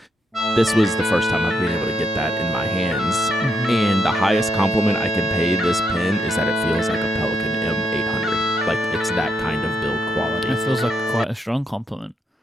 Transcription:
bagpipes
0.35 A2 A3 E5
0.67 D5
0.80 E5
0.84 C#5
1.00 B4
1.50 A4
1.67 C#5
2.92 F#5
2.99 E5
3.31 D5
3.40 D5 E5
3.48 C#5
3.65 E5
4.11 D5 F#5
4.31 C#5
5.60 E5 F#5
5.87 E5 F#5
5.97 D5
6.12 C#5
6.29 B4
6.75 A4 C#5
6.90 E5
6.94 C#5
8.23 E5 F#5
8.57 F#5
8.61 D5
8.95 B4
9.00 A4
9.09 B4
9.19 B4
9.27 A4
10.79 E5 F#5
10.90 D5
11.20 E5

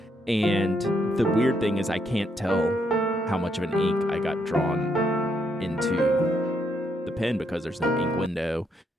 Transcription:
grand piano
Already playing: C3 A#3 D#4
0.43 F3 F4
0.84 G3 G4
1.25 F3 A3 C4 D#4 A4
2.49 A#3 A#4
2.91 A3 A4
3.72 G3 G4
4.54 D3 F3 C4 F4
4.95 A3 A4
5.78 A#3 A#4
5.98 C4 C5
6.19 F3 A#3 D#4
7.82 C3 A#3 D#4 A#4

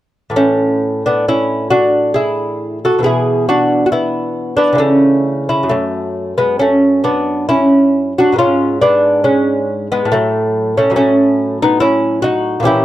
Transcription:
lute
0.30 A2 E3
0.36 A3 C#4
1.06 B3 D4
1.28 C#4 E4
1.70 D4 F#4
2.14 E4 G#4
2.85 F#4 A4
2.99 B2 E3
3.03 B3 E4 G#4
3.49 D4 F#4
3.86 F#4
3.92 B3 E4
4.57 B3 D4
4.73 C#3 E3
4.78 A3 C#4
5.49 C#4 E4
5.63 F#2
5.69 F#3 A3
6.38 G#3 B3
6.59 A3 C#4
7.04 B3 D4
7.49 C#4 E4
8.18 D4 F#4
8.32 G#2 G#3 B3
8.38 C#4 F4
8.81 B3 D4
9.24 G#3 C#4
9.92 G#3 B3
10.05 A2
10.12 F#3 A3
10.77 A3 C#4
10.90 A2 F#3
10.96 A3 C#4
11.62 B3 D#4
11.80 C#4 E4
12.22 D#4 F#4
12.60 A#2 E3 C#4
12.65 E4 G4

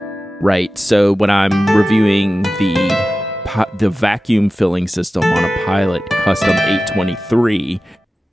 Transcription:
koto
Already playing: A3 B3 D4 E4
1.51 G4
1.67 A4
2.44 B4
2.75 C5
2.90 E5
5.22 A4
5.36 B4
6.11 D5
6.41 D5 E5
6.49 E5
6.57 G5

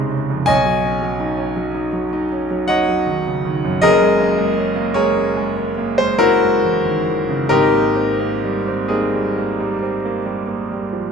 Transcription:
grand piano
Already playing: A#1 C3 C#3 G#3 C4 D#4 D#5 F5 A#5 C6
0.11 C#3
0.30 F2
0.46 B1 C#5 D#5 G#5
0.66 F#3
0.84 C#4
1.01 F#3
1.20 D#4
1.38 C#4
1.56 F#3
1.75 D#4
1.93 F#3
2.13 D#4
2.32 C#4
2.50 F#3
2.68 D#4 C#5 D#5 F#5
2.88 F#3
3.07 D#3
3.27 C#3
3.45 D#3
3.65 F#2
3.82 F#1 F#2 G#4 A#4 D#5
4.01 G#3
4.20 A#3
4.38 G#3
4.57 C#4
4.76 A#3
4.94 G#3 G#4 A#4 C#5
5.16 C#4
5.37 G#3
5.56 C#4
5.77 A#3
5.98 G#3 C5
6.19 C#4 E4 F#4 A#4
6.43 G#3
6.65 E3
6.85 D#3
7.07 E3
7.29 C#3
7.49 G#1 G#2 D#4 G4 A#4
7.74 A#3
7.96 C4
8.20 A#3
8.44 G3
8.68 C4
8.89 A#3 C4 D#4 G#4
9.14 G3
9.38 A#3
9.60 G3
9.82 C4
10.05 A#3
10.26 G3
10.47 A#3
10.71 G3
10.93 F3

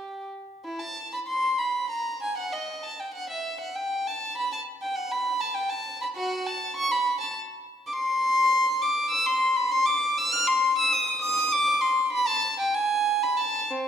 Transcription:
violin
Already playing: G4
0.64 E4
0.80 A5
1.14 B5
1.27 C6
1.58 B5
1.90 A#5
2.23 G#5
2.38 F#5
2.53 D#5
2.83 A5
3.00 G5
3.14 F#5
3.30 E5
3.60 F#5
3.75 G5
4.07 A5
4.37 B5
4.52 A5
4.82 G5
4.95 F#5
5.11 B5
5.41 A5
5.54 G5
5.70 A5
6.01 B5
6.15 F#4 F#5
6.46 A5
6.76 C#6
6.92 B5
7.20 A5
7.86 D6
7.93 C6
8.82 D6
9.10 E6
9.26 C6
9.56 B5
9.71 C6
9.86 D6
10.18 E6
10.32 F6
10.47 C6
10.78 E6
10.93 D#6
11.22 D#6
11.52 D6
11.81 C6
12.13 B5
12.27 A5
12.60 G5
12.75 G#5
13.23 B5
13.38 A5
13.70 C4

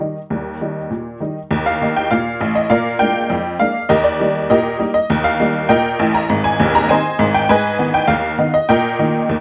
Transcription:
honky-tonk piano
Already playing: D#5
0.00 D#3 G3 D#4
0.30 D#2 G3
0.61 D#3 G3 D#4
0.90 A#2
1.20 D#3 G3 D#4
1.51 D#2
1.66 F5
1.82 D#3 A#3 D#4
1.96 G5
2.11 A#2 F5
2.40 A1 A2
2.55 D#5
2.70 A#2 A#4 D5 F5
2.99 G#3 A#3 D4 G5
3.30 F2
3.60 G#3 A#3 D4 F5
3.89 D#2 G4 A#4 D#5
4.04 D5
4.20 G3 A#3 D#4
4.50 A#2 G4 A#4 D#5
4.80 G3 A#3 D#4
4.94 D#5
5.10 D#2
5.24 F5
5.40 G3 A#3 D#4
5.69 A#2 A#4 D#5 G5
5.99 A1 A2
6.15 A#5
6.29 G#1 G#2
6.44 G#5
6.60 D#1 D#2
6.75 A#5
6.89 D#3 C4 D#4 C5 D#5 G#5
7.19 G#1 G#2
7.34 G5
7.49 G#2 B4 D#5 G#5
7.79 D#3 B3 D#4
7.94 G5
8.07 D#2 F5
8.38 D#3 B3 D#4
8.54 D#5
8.69 A#2 A#4 D#5 G5
8.99 D#3 A#3 D#4
9.29 D#2

